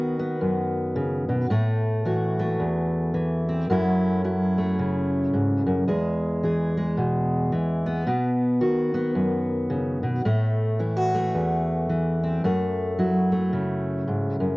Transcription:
Already playing: D#3 B3 F#4
0.19 B3
0.41 F#2
0.96 C#3
1.29 B2
1.50 A2 A3
2.05 E3 F#4
2.39 A3
2.59 E2
3.14 E3
3.49 C4
3.70 F#2 F#3 A3 C#4 E4
4.24 F#3 E4
4.58 A3
4.79 C#3
5.33 G#2
5.67 F#2
5.88 E2 G#3
6.43 E3 G#4
6.77 G#3
6.97 B2
7.52 E3
7.86 B3
8.07 B2 B3
8.61 D#3 F#4
8.94 B3
9.15 F#2
9.70 C#3
10.03 B2
10.25 A2 A3
10.79 E3 E4
10.96 F#4
11.14 A3
11.35 E2
11.89 E3
12.23 C4
12.44 F#2 A3
12.98 F#3 E4
13.32 A3
13.53 C#3
14.08 G#2
14.40 F#2

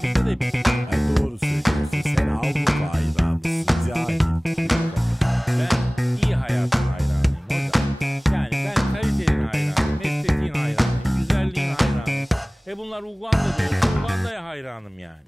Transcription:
0.03 B2
0.15 B1, kick, closed hi-hat
0.41 B2, open hi-hat
0.54 B2
0.66 B2, kick, snare, clap, closed hi-hat
0.91 D2, open hi-hat
1.17 kick, closed hi-hat
1.42 D3, open hi-hat
1.66 D2, kick, snare, clap, closed hi-hat
1.92 D3, open hi-hat
2.05 D3
2.18 D2, kick, closed hi-hat
2.43 D3, open hi-hat
2.55 D3
2.68 D3, kick, snare, clap, closed hi-hat
2.93 D#2, open hi-hat
3.18 E2, kick, closed hi-hat
3.43 E3, open hi-hat
3.69 E2, kick, snare, clap, closed hi-hat
3.94 E3, open hi-hat
4.08 E3
4.20 E2, kick, closed hi-hat
4.45 E3, open hi-hat
4.58 E3
4.71 E3, kick, snare, clap, closed hi-hat
4.96 A#1, open hi-hat
5.21 B1, kick, crash
5.47 B2, open hi-hat
5.71 B1, kick, snare, clap, closed hi-hat
5.97 B2, open hi-hat
6.23 B1, kick, closed hi-hat
6.48 B2, open hi-hat
6.73 C2, kick, snare, clap, closed hi-hat
6.99 C#2, open hi-hat
7.24 kick, closed hi-hat
7.49 C#3, open hi-hat
7.75 C#2, kick, snare, clap, closed hi-hat
8.00 C#3, open hi-hat
8.26 C#2, kick, closed hi-hat
8.52 C#3, open hi-hat
8.77 C2, kick, snare, clap, closed hi-hat
9.02 C#2, open hi-hat
9.28 D2, kick, closed hi-hat
9.53 D3, open hi-hat
9.78 D2, kick, snare, clap, closed hi-hat
10.03 D3, open hi-hat
10.29 D2, kick, closed hi-hat
10.54 D3, open hi-hat
10.79 B1, kick, snare, clap, closed hi-hat
11.05 C2, open hi-hat
11.30 C#2, kick, closed hi-hat
11.55 C#3, open hi-hat
11.80 C#2, kick, snare, clap, closed hi-hat
12.06 C#3, open hi-hat
12.31 kick, crash
13.32 F#1, kick, crash
13.58 F#2, open hi-hat
13.71 F#2
13.83 F#1, kick, snare, clap, closed hi-hat
13.95 F#1
14.08 F#2, open hi-hat

